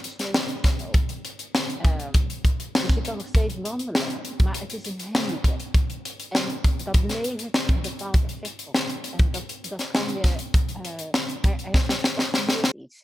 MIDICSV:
0, 0, Header, 1, 2, 480
1, 0, Start_track
1, 0, Tempo, 599880
1, 755, Time_signature, 4, 2, 24, 8
1, 10177, End_track
2, 0, Start_track
2, 0, Title_t, "Drums"
2, 33, Note_on_c, 9, 42, 69
2, 113, Note_off_c, 9, 42, 0
2, 155, Note_on_c, 9, 42, 55
2, 157, Note_on_c, 9, 38, 30
2, 235, Note_off_c, 9, 42, 0
2, 237, Note_off_c, 9, 38, 0
2, 276, Note_on_c, 9, 38, 104
2, 356, Note_off_c, 9, 38, 0
2, 390, Note_on_c, 9, 42, 44
2, 470, Note_off_c, 9, 42, 0
2, 512, Note_on_c, 9, 42, 84
2, 514, Note_on_c, 9, 36, 81
2, 516, Note_on_c, 9, 38, 33
2, 592, Note_off_c, 9, 42, 0
2, 594, Note_off_c, 9, 36, 0
2, 596, Note_off_c, 9, 38, 0
2, 633, Note_on_c, 9, 42, 45
2, 713, Note_off_c, 9, 42, 0
2, 753, Note_on_c, 9, 42, 76
2, 755, Note_on_c, 9, 36, 93
2, 833, Note_off_c, 9, 42, 0
2, 835, Note_off_c, 9, 36, 0
2, 873, Note_on_c, 9, 42, 48
2, 953, Note_off_c, 9, 42, 0
2, 997, Note_on_c, 9, 42, 74
2, 1077, Note_off_c, 9, 42, 0
2, 1113, Note_on_c, 9, 42, 57
2, 1193, Note_off_c, 9, 42, 0
2, 1237, Note_on_c, 9, 38, 93
2, 1317, Note_off_c, 9, 38, 0
2, 1357, Note_on_c, 9, 42, 48
2, 1437, Note_off_c, 9, 42, 0
2, 1476, Note_on_c, 9, 42, 71
2, 1477, Note_on_c, 9, 36, 81
2, 1556, Note_off_c, 9, 42, 0
2, 1557, Note_off_c, 9, 36, 0
2, 1597, Note_on_c, 9, 42, 44
2, 1677, Note_off_c, 9, 42, 0
2, 1714, Note_on_c, 9, 42, 88
2, 1717, Note_on_c, 9, 36, 90
2, 1794, Note_off_c, 9, 42, 0
2, 1797, Note_off_c, 9, 36, 0
2, 1840, Note_on_c, 9, 42, 58
2, 1920, Note_off_c, 9, 42, 0
2, 1957, Note_on_c, 9, 36, 73
2, 1958, Note_on_c, 9, 42, 68
2, 2037, Note_off_c, 9, 36, 0
2, 2038, Note_off_c, 9, 42, 0
2, 2079, Note_on_c, 9, 42, 53
2, 2159, Note_off_c, 9, 42, 0
2, 2201, Note_on_c, 9, 38, 99
2, 2281, Note_off_c, 9, 38, 0
2, 2316, Note_on_c, 9, 36, 87
2, 2316, Note_on_c, 9, 42, 43
2, 2396, Note_off_c, 9, 36, 0
2, 2396, Note_off_c, 9, 42, 0
2, 2439, Note_on_c, 9, 42, 79
2, 2519, Note_off_c, 9, 42, 0
2, 2558, Note_on_c, 9, 42, 45
2, 2638, Note_off_c, 9, 42, 0
2, 2677, Note_on_c, 9, 36, 85
2, 2679, Note_on_c, 9, 42, 73
2, 2758, Note_off_c, 9, 36, 0
2, 2760, Note_off_c, 9, 42, 0
2, 2797, Note_on_c, 9, 42, 46
2, 2877, Note_off_c, 9, 42, 0
2, 2923, Note_on_c, 9, 42, 65
2, 3003, Note_off_c, 9, 42, 0
2, 3036, Note_on_c, 9, 42, 50
2, 3116, Note_off_c, 9, 42, 0
2, 3161, Note_on_c, 9, 38, 95
2, 3241, Note_off_c, 9, 38, 0
2, 3282, Note_on_c, 9, 42, 44
2, 3362, Note_off_c, 9, 42, 0
2, 3398, Note_on_c, 9, 42, 69
2, 3478, Note_off_c, 9, 42, 0
2, 3518, Note_on_c, 9, 42, 45
2, 3520, Note_on_c, 9, 36, 83
2, 3598, Note_off_c, 9, 42, 0
2, 3600, Note_off_c, 9, 36, 0
2, 3636, Note_on_c, 9, 42, 85
2, 3716, Note_off_c, 9, 42, 0
2, 3758, Note_on_c, 9, 42, 55
2, 3838, Note_off_c, 9, 42, 0
2, 3877, Note_on_c, 9, 42, 66
2, 3957, Note_off_c, 9, 42, 0
2, 3997, Note_on_c, 9, 42, 51
2, 4077, Note_off_c, 9, 42, 0
2, 4120, Note_on_c, 9, 38, 109
2, 4200, Note_off_c, 9, 38, 0
2, 4233, Note_on_c, 9, 42, 44
2, 4313, Note_off_c, 9, 42, 0
2, 4356, Note_on_c, 9, 36, 71
2, 4356, Note_on_c, 9, 42, 77
2, 4436, Note_off_c, 9, 36, 0
2, 4436, Note_off_c, 9, 42, 0
2, 4478, Note_on_c, 9, 42, 49
2, 4558, Note_off_c, 9, 42, 0
2, 4597, Note_on_c, 9, 36, 90
2, 4598, Note_on_c, 9, 42, 72
2, 4677, Note_off_c, 9, 36, 0
2, 4678, Note_off_c, 9, 42, 0
2, 4718, Note_on_c, 9, 42, 44
2, 4798, Note_off_c, 9, 42, 0
2, 4844, Note_on_c, 9, 42, 72
2, 4924, Note_off_c, 9, 42, 0
2, 4958, Note_on_c, 9, 42, 52
2, 5038, Note_off_c, 9, 42, 0
2, 5080, Note_on_c, 9, 38, 94
2, 5160, Note_off_c, 9, 38, 0
2, 5199, Note_on_c, 9, 42, 41
2, 5279, Note_off_c, 9, 42, 0
2, 5316, Note_on_c, 9, 42, 73
2, 5317, Note_on_c, 9, 36, 76
2, 5396, Note_off_c, 9, 42, 0
2, 5397, Note_off_c, 9, 36, 0
2, 5437, Note_on_c, 9, 42, 48
2, 5517, Note_off_c, 9, 42, 0
2, 5554, Note_on_c, 9, 42, 82
2, 5557, Note_on_c, 9, 36, 93
2, 5634, Note_off_c, 9, 42, 0
2, 5637, Note_off_c, 9, 36, 0
2, 5676, Note_on_c, 9, 42, 54
2, 5677, Note_on_c, 9, 38, 37
2, 5756, Note_off_c, 9, 42, 0
2, 5757, Note_off_c, 9, 38, 0
2, 5795, Note_on_c, 9, 42, 67
2, 5875, Note_off_c, 9, 42, 0
2, 5913, Note_on_c, 9, 42, 55
2, 5993, Note_off_c, 9, 42, 0
2, 6035, Note_on_c, 9, 38, 100
2, 6115, Note_off_c, 9, 38, 0
2, 6151, Note_on_c, 9, 42, 44
2, 6154, Note_on_c, 9, 36, 80
2, 6231, Note_off_c, 9, 42, 0
2, 6234, Note_off_c, 9, 36, 0
2, 6276, Note_on_c, 9, 42, 86
2, 6356, Note_off_c, 9, 42, 0
2, 6394, Note_on_c, 9, 42, 48
2, 6474, Note_off_c, 9, 42, 0
2, 6513, Note_on_c, 9, 42, 75
2, 6515, Note_on_c, 9, 36, 87
2, 6593, Note_off_c, 9, 42, 0
2, 6595, Note_off_c, 9, 36, 0
2, 6633, Note_on_c, 9, 42, 45
2, 6713, Note_off_c, 9, 42, 0
2, 6760, Note_on_c, 9, 42, 76
2, 6840, Note_off_c, 9, 42, 0
2, 6873, Note_on_c, 9, 42, 53
2, 6953, Note_off_c, 9, 42, 0
2, 6997, Note_on_c, 9, 38, 85
2, 7077, Note_off_c, 9, 38, 0
2, 7117, Note_on_c, 9, 42, 46
2, 7197, Note_off_c, 9, 42, 0
2, 7234, Note_on_c, 9, 42, 73
2, 7314, Note_off_c, 9, 42, 0
2, 7353, Note_on_c, 9, 42, 43
2, 7357, Note_on_c, 9, 36, 86
2, 7433, Note_off_c, 9, 42, 0
2, 7437, Note_off_c, 9, 36, 0
2, 7475, Note_on_c, 9, 42, 82
2, 7555, Note_off_c, 9, 42, 0
2, 7596, Note_on_c, 9, 42, 56
2, 7676, Note_off_c, 9, 42, 0
2, 7715, Note_on_c, 9, 42, 69
2, 7795, Note_off_c, 9, 42, 0
2, 7833, Note_on_c, 9, 42, 55
2, 7836, Note_on_c, 9, 38, 33
2, 7914, Note_off_c, 9, 42, 0
2, 7916, Note_off_c, 9, 38, 0
2, 7959, Note_on_c, 9, 38, 106
2, 8039, Note_off_c, 9, 38, 0
2, 8072, Note_on_c, 9, 42, 49
2, 8152, Note_off_c, 9, 42, 0
2, 8193, Note_on_c, 9, 42, 87
2, 8195, Note_on_c, 9, 36, 74
2, 8197, Note_on_c, 9, 38, 32
2, 8273, Note_off_c, 9, 42, 0
2, 8275, Note_off_c, 9, 36, 0
2, 8277, Note_off_c, 9, 38, 0
2, 8312, Note_on_c, 9, 42, 47
2, 8392, Note_off_c, 9, 42, 0
2, 8434, Note_on_c, 9, 42, 70
2, 8435, Note_on_c, 9, 36, 97
2, 8515, Note_off_c, 9, 36, 0
2, 8515, Note_off_c, 9, 42, 0
2, 8551, Note_on_c, 9, 42, 47
2, 8631, Note_off_c, 9, 42, 0
2, 8679, Note_on_c, 9, 42, 74
2, 8759, Note_off_c, 9, 42, 0
2, 8792, Note_on_c, 9, 42, 54
2, 8872, Note_off_c, 9, 42, 0
2, 8914, Note_on_c, 9, 38, 93
2, 8994, Note_off_c, 9, 38, 0
2, 9037, Note_on_c, 9, 42, 47
2, 9117, Note_off_c, 9, 42, 0
2, 9153, Note_on_c, 9, 42, 68
2, 9155, Note_on_c, 9, 36, 75
2, 9233, Note_off_c, 9, 42, 0
2, 9235, Note_off_c, 9, 36, 0
2, 9273, Note_on_c, 9, 42, 42
2, 9353, Note_off_c, 9, 42, 0
2, 9396, Note_on_c, 9, 36, 87
2, 9398, Note_on_c, 9, 38, 49
2, 9476, Note_off_c, 9, 36, 0
2, 9478, Note_off_c, 9, 38, 0
2, 9516, Note_on_c, 9, 38, 55
2, 9596, Note_off_c, 9, 38, 0
2, 9635, Note_on_c, 9, 38, 68
2, 9715, Note_off_c, 9, 38, 0
2, 9755, Note_on_c, 9, 38, 60
2, 9835, Note_off_c, 9, 38, 0
2, 9872, Note_on_c, 9, 38, 70
2, 9952, Note_off_c, 9, 38, 0
2, 9991, Note_on_c, 9, 38, 62
2, 10071, Note_off_c, 9, 38, 0
2, 10112, Note_on_c, 9, 38, 85
2, 10177, Note_off_c, 9, 38, 0
2, 10177, End_track
0, 0, End_of_file